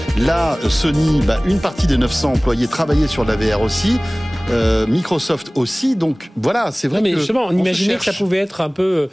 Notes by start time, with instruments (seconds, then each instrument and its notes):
Already playing: tine electric piano F3 A#3 D#4 G4 D5, violin section A#4, analog synth pad D5 F5 G5
0.08 analog synth bass A#1, kick, snare, closed hi-hat, cabasa
0.23 closed hi-hat, high bongo, cabasa
0.37 open hi-hat, cabasa
0.52 muted clean electric guitar stroke, closed hi-hat, high conga, low conga, cabasa
0.65 analog synth bass D#1, tine electric piano F3 A#3 D4 D#4 F4, clean electric guitar D#4 F4 G4 D5, kick, closed hi-hat, high bongo, cabasa
0.81 cabasa
0.93 tine electric piano F3 A#3 D#4 G4 D5, open hi-hat, cabasa
1.07 analog synth bass D#1, clean electric guitar D#4 F4 G4 D5, closed hi-hat, high conga, cabasa
1.21 kick, snare, closed hi-hat, high bongo, low conga, cabasa
1.36 clean electric guitar D#4 F4 G4 D5, closed hi-hat, low conga, cabasa
1.49 analog synth bass D#1, snare, open hi-hat, cabasa
1.65 closed hi-hat, high bongo, cabasa
1.78 clean electric guitar D#4 F4 G4 D5, kick, closed hi-hat, cabasa
1.92 analog synth bass D#2, kick, closed hi-hat, cabasa
2.07 open hi-hat, high conga, cabasa
2.21 closed hi-hat, high bongo, cabasa
2.34 analog synth bass D#1, kick, snare, closed hi-hat, cabasa
2.50 closed hi-hat, high conga, cabasa
2.63 open hi-hat, high bongo, cabasa
2.77 muted clean electric guitar stroke, closed hi-hat, high conga, low conga, cabasa
2.90 analog synth bass F1, tine electric piano F3 G#3 C4 D4 G5, analog synth pad G#3 F5 G5 D6, clean electric guitar G4 G#4, violin section G#4, kick, crash
2.94 clean electric guitar D5
4.33 snare
4.48 snare
4.62 kick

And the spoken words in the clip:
Là, Sony, bah, une partie des 900 employés travaillaient sur la VR aussi. Euh, Microsoft aussi. Donc voilà, c'est vrai mais que justement, on, imaginait que ça pouvait être un peu